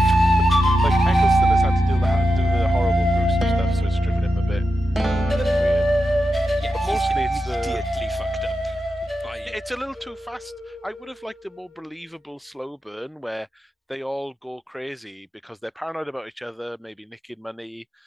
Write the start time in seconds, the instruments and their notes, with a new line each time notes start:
Already playing: synth drone A#1 F2, pan flute A5
0.51 pan flute D6
0.62 pan flute C6
0.78 pan flute A#5
0.90 pan flute G5
0.99 pan flute A5
1.13 pan flute G5
2.04 pan flute F5
3.41 five-string banjo A#3
4.96 five-string banjo A3 C4
5.04 five-string banjo D4
5.30 pan flute D5
5.37 pan flute C5
5.44 pan flute D5
6.33 pan flute E5
6.48 pan flute D5
6.62 pan flute F5
6.74 pan flute A5
6.87 pan flute G5
7.51 pan flute F5
7.84 pan flute F5
7.95 pan flute E5
9.09 pan flute D5
9.95 pan flute A#4